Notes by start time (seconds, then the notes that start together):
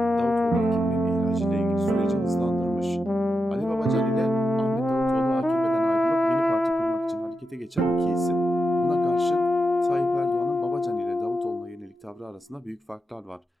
Already playing: F2 E3 A#3 C4
0.52 F2 A3
0.56 A3 C4
1.40 G3
1.88 A3 C4
2.23 F3
3.06 G3
3.62 A3
3.86 C3
3.93 E4 A4
4.80 C4
5.43 E4
7.78 F3 C4 F4 A4